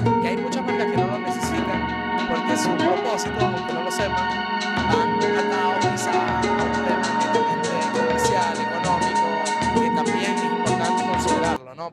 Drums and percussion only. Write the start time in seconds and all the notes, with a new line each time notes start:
0.06 high bongo, shaker
0.21 high conga
0.37 shaker
0.52 high bongo, shaker
0.68 shaker
0.96 low conga, shaker
1.13 high bongo, shaker
1.27 shaker
1.43 mid tom
1.57 high bongo, shaker
1.74 mid tom, shaker
1.88 shaker
2.18 high bongo, shaker
2.35 shaker
2.49 shaker
2.65 high bongo, high conga
2.79 shaker
2.96 shaker
3.09 shaker
3.26 mid tom, high bongo
3.38 low conga, shaker
3.57 shaker
3.69 high bongo, shaker
3.99 mid tom, shaker
4.17 shaker
4.30 high bongo, shaker
4.61 shaker
4.77 mid tom, high bongo, shaker
4.91 shaker
5.08 high conga
5.21 shaker
5.37 high bongo, shaker
5.52 shaker
5.81 high bongo, low conga, shaker
5.99 shaker
6.12 shaker
6.28 mid tom
6.42 high bongo, shaker
6.59 mid tom, shaker
6.73 shaker
6.89 high bongo
7.03 shaker
7.21 shaker
7.33 shaker
7.51 high bongo, high conga
7.64 shaker
7.81 shaker
7.94 high bongo, shaker
8.10 mid tom
8.23 low conga, shaker
8.41 shaker
8.54 high bongo, shaker
8.84 mid tom, high conga, shaker
9.01 high bongo, shaker
9.15 shaker
9.46 shaker
9.62 mid tom, high bongo, shaker
9.75 high bongo, shaker
9.93 high conga
10.06 shaker
10.23 high bongo, shaker
10.37 shaker
10.66 low conga, shaker
10.82 high bongo, shaker
10.97 shaker
11.14 mid tom
11.25 high bongo, shaker
11.44 mid tom, shaker